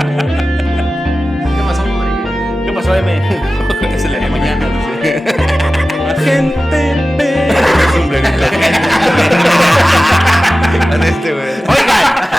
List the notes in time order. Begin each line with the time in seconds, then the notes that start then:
Already playing: D3 A4
0.10 F3 C4
0.26 D2 F4
0.65 D3 F3 C4
1.05 D2 D3 F3 C4
1.45 C2 G4
1.66 F3 C4 E4
1.84 G1 G3 A#3 F4 G4
2.23 G1 A#4
2.84 D2 A#3 F4
3.02 G2
3.23 A#3 F4 A4
3.41 G1 A4
3.80 G1 G3 A#3 F4 A4
4.20 F1 G3 A#3 F4 A4
4.61 A#4
4.80 A#3 F4 A4
5.01 D5
5.37 D#2 D#3 C4 F4 G4 D5
5.99 D#2 C4 F4 G4
6.17 D#3 C5
6.38 C4 F4 G4
6.56 D#2 A#4
6.91 D5
6.95 D#3 C4 F4 G4 C5
7.35 D#2 D#3 C4 F4 G4
7.74 D2 G4
7.96 C4 F4 G4
8.14 C2 G4
8.53 F2 F3 A3 E4 G4
9.14 G2 A3 E4 G4
9.32 F3
9.53 A3 E4 G4
9.72 F2
10.11 F2 F3 A3 F4 G4
10.50 E2 A3 G4
11.11 A3 E4 G4
11.69 D2 D3 F3 C4